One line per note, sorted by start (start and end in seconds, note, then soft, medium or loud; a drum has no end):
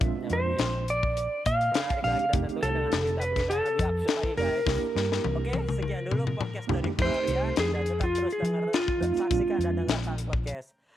0.00 0.13 A#1 medium
0.00 0.82 G#3 medium
0.00 0.82 C4 medium
0.00 0.83 D4 medium
0.00 0.83 F4 medium
0.00 kick loud
0.00 closed hi-hat medium
0.30 0.53 F2 medium
0.30 0.91 C5 medium
0.30 closed hi-hat medium
0.59 1.26 A#1 medium
0.59 snare medium
0.59 closed hi-hat medium
0.88 1.43 D5 medium
0.88 closed hi-hat medium
1.03 kick medium
1.17 closed hi-hat medium
1.46 1.69 A#2 medium
1.46 2.03 F5 loud
1.46 kick medium
1.46 closed hi-hat medium
1.61 closed hi-hat soft
1.74 snare loud
1.74 closed hi-hat medium
1.90 kick medium
1.90 closed hi-hat soft
2.02 2.16 A#1 medium
2.02 2.24 G#3 medium
2.02 2.24 C4 medium
2.02 2.25 D4 medium
2.02 2.25 G4 medium
2.02 2.31 F5 medium
2.02 open hi-hat medium
2.19 closed hi-hat soft
2.31 2.45 F1 medium
2.31 3.14 A3 medium
2.31 3.14 C4 medium
2.31 3.15 D#4 medium
2.31 3.15 G4 medium
2.31 kick loud
2.31 closed hi-hat medium
2.49 muted fingered electric bass stroke soft
2.49 closed hi-hat soft
2.62 2.85 C2 medium
2.62 3.22 A4 loud
2.62 closed hi-hat medium
2.92 3.60 F1 medium
2.92 snare loud
2.92 closed hi-hat medium
3.07 closed hi-hat soft
3.20 3.50 B4 medium
3.20 closed hi-hat medium
3.36 kick medium
3.36 snare soft
3.36 closed hi-hat soft
3.50 4.37 A4 loud
3.50 closed hi-hat medium
3.66 closed hi-hat soft
3.79 4.02 F2 medium
3.79 kick medium
3.79 closed hi-hat medium
4.08 snare loud
4.08 closed hi-hat medium
4.23 kick medium
4.36 4.49 F1 medium
4.36 4.57 A3 medium
4.36 4.57 C4 medium
4.36 4.58 D#4 medium
4.36 4.58 G4 medium
4.36 6.66 A#4 medium
4.36 open hi-hat medium
4.52 muted fingered electric bass stroke soft
4.66 4.78 C2 medium
4.66 5.48 A#3 medium
4.66 5.48 D4 medium
4.66 5.48 E4 medium
4.66 5.49 G4 medium
4.66 kick loud
4.66 snare medium
4.96 5.18 G2 medium
4.96 snare medium
5.12 snare medium
5.24 5.92 C2 medium
5.24 high tom medium
5.53 high tom medium
5.69 mid tom medium
5.83 mid tom medium
6.11 6.34 C3 medium
6.11 mid tom medium
6.27 mid tom medium
6.41 mid tom medium
6.67 6.81 C2 medium
6.67 6.89 A#3 medium
6.67 6.90 D4 medium
6.67 6.90 E4 medium
6.67 6.90 G4 medium
6.67 floor tom medium
6.84 floor tom medium
6.98 7.10 F2 loud
6.98 7.80 A3 medium
6.98 7.80 C4 medium
6.98 7.80 D#4 medium
6.98 7.81 G4 medium
6.98 kick loud
6.98 crash loud
7.02 7.57 C5 medium
7.14 muted fingered electric bass stroke soft
7.14 closed hi-hat soft
7.27 7.50 C2 medium
7.27 closed hi-hat medium
7.56 8.25 F2 medium
7.56 7.73 G#4 medium
7.56 snare loud
7.56 closed hi-hat medium
7.75 8.02 G#4 medium
7.86 closed hi-hat medium
8.01 8.30 F4 medium
8.01 kick medium
8.01 closed hi-hat soft
8.15 closed hi-hat medium
8.31 8.73 G#4 medium
8.31 closed hi-hat soft
8.42 8.65 F3 medium
8.42 closed hi-hat medium
8.73 9.86 F4 medium
8.73 snare loud
8.73 closed hi-hat medium
8.88 kick medium
9.00 9.13 F2 medium
9.00 9.22 A3 medium
9.00 9.22 C4 medium
9.00 9.22 D#4 medium
9.00 9.23 F4 medium
9.00 closed hi-hat medium
9.16 muted fingered electric bass stroke soft
9.16 closed hi-hat soft
9.30 9.42 A#1 medium
9.30 10.12 G#3 medium
9.30 10.12 C4 medium
9.30 10.13 D4 medium
9.30 10.13 F4 medium
9.30 kick loud
9.30 closed hi-hat medium
9.58 9.82 F2 medium
9.58 closed hi-hat medium
9.87 10.55 A#1 medium
9.87 snare loud
9.87 closed hi-hat medium
10.04 closed hi-hat soft
10.18 closed hi-hat medium
10.33 kick medium
10.47 closed hi-hat medium